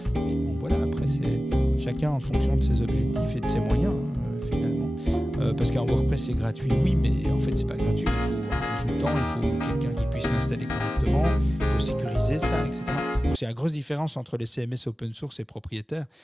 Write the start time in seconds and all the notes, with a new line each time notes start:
Already playing: F3 A#3 C#4 G#4
0.05 A#1
0.15 D#2 D#3 A#3 C#4 G4
0.69 D#2 D#3 A#3 C#4 G4
0.97 C#2
1.24 A#1 D#3 A#3 C#4 G4
1.51 C2 D#3 A#3 C4 G4
1.96 D#2
2.06 muted upright bass stroke
2.24 C2
2.33 C2 D#3 G#3 C4 G4
2.88 C2 D#3 G#3 C4 G4
3.15 A#1 D#5
3.42 G#1 D#3 G#3 C4 G#4 G#5
3.70 A#1 F3 A#3 C#4 G#4
4.14 C#2
4.24 muted upright bass stroke
4.42 A#1
4.51 D#2 D#3 A#3 C#4 G4
5.06 D#2 D#3 A#3 C#4 E4
5.13 F4
5.33 C#2
5.60 A#1 D#3 A#3 C#4 G4
5.87 C2 D#3 A#3 C4 G4
6.32 D#2
6.42 muted upright bass stroke
6.60 C2
6.69 C2 D#3 G#3 C4 G4
7.24 C2 D#3 G#3 C4 G#4
7.52 A#1
7.78 G#1 D#3 G#3 C4 G#4
8.05 A#1 F3 A#3 C#4 F4 G#4
8.50 C#2 A#3 C#4 F4 G#4
8.60 A#3 C#4 F4 G#4, muted upright bass stroke
8.78 A#1
8.88 D#2 D#3 A#3 C#4 G4
9.04 A#3 C#4 D#4 G4
9.14 A#3 C#4 D#4 G4
9.42 D#2 D#3 A#3 C#4 G4
9.59 A#3 C#4 D#4 G4
9.70 C#2 A#4
9.97 A#1 C#5
10.14 D#5
10.24 C2 D#3 A#3 C4 D#4 G4
10.68 D#2 A#3 C4 D#4 G4
10.78 A#3 C4 D#4 G4, muted upright bass stroke
10.96 C2
11.06 C2 D#3 G#3 C4 F4
11.13 G4
11.23 G#3 C4 D#4 G4
11.60 C2 D#3 G#3 C4 D#4 G4 G#4
11.88 A#1 C5
12.05 F5
12.15 G#1 D#5
12.32 C5
12.42 A#1 F3 A#3 C#4 F4 G#4
12.86 C#2 A#3 C#4 F4 G#4
12.96 A#3 C#4 F4 G#4, muted upright bass stroke
13.14 A#1
13.24 D#2 D#3 A#3 C#4 F4
13.31 G4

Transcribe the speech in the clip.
Mais bon voilà, après c'est chacun en fonction de ses objectifs et de ses moyens hein, euh, finalement. Euh, parce qu'un WordPress c'est gratuit, oui, mais en fait c'est pas gratuit. Il faut un consultant, il faut quelqu'un qui puisse l'installer correctement, il faut sécuriser ça, etc. Donc c'est la grosse différence entre les CMS open source et propriétaires.